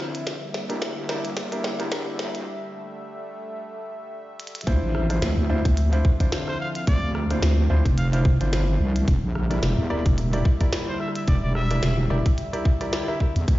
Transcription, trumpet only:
6.48 C5
6.60 F5
6.76 F5
6.88 D5
7.98 F5
8.13 F5
10.88 C5
11.00 E5
11.15 E5
11.28 D5
11.43 D5
11.55 E5

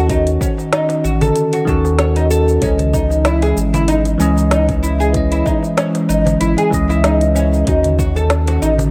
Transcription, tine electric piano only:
Already playing: D#3 C#4 F#4
0.07 D#3 C#4 F#4
1.65 D#3 C#4
1.69 F#4
2.60 E3 G#3 C#4 D#5
4.18 E3 G#3 C#4 D#5
5.13 E3 G#3 C#4 D#5
6.70 E3 G#3 C#4
6.74 D#5
7.65 D#3 C#4 F#4

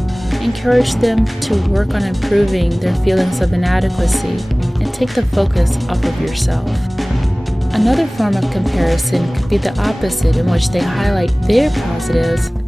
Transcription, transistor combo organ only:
0.00 F#3
0.33 A2
0.71 B2
1.18 A2
1.28 A2
1.42 D3
1.52 A2
1.76 B2
2.00 B2
2.14 A2
2.37 D3
2.47 B3
2.61 B2
2.71 A2
2.85 F#3
3.56 B2
3.80 F#3
4.14 A2
4.51 B2
4.99 B2
5.09 A2
5.33 F#3
5.57 B2
5.80 B2
5.94 A2
6.18 D3
6.28 B3
6.42 B2
6.52 A2
6.66 F#3
7.37 B2
7.61 F#3
7.95 A2
8.32 B2
8.80 D3
8.90 D3
9.14 D3
9.27 B2
9.38 B2
9.61 B2
9.75 A2
9.99 D3
10.09 B3
10.23 B2
10.33 A2
10.46 F#3
11.18 B2
11.42 F#3
11.76 A2
12.13 B2

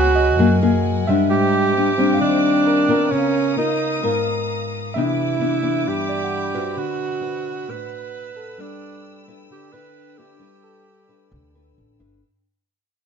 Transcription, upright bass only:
Already playing: C#2
0.38 F#2
1.30 G#2
2.21 D#2
3.11 C#2
10.40 G1
11.32 D2
11.78 A1
12.00 G1

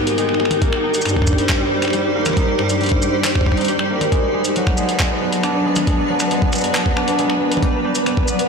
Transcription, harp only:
Already playing: G#2 G3 G#3 B3 D#4
0.18 G#3
0.40 G#3
0.62 A#3
0.84 D#4
1.06 G2
1.27 G3
1.49 G3
1.71 G3
1.93 G3
2.15 A#3
2.37 D#4
2.59 G2
2.81 G3
3.03 G3
3.24 G3
3.46 G3
3.57 D#4
3.68 G4
3.79 G3
3.90 A#3
4.01 G3
4.12 G#3
4.34 G#3
4.56 F#3
4.78 G#3
5.00 G#3
5.22 B3
5.43 D4
5.65 G#3
5.87 G#3
6.09 F#3
6.31 G#3
6.53 G#3
6.75 B3
6.97 D4
7.19 G#3
7.41 G#3
7.63 G3
7.84 G3
8.06 G3
8.28 B3

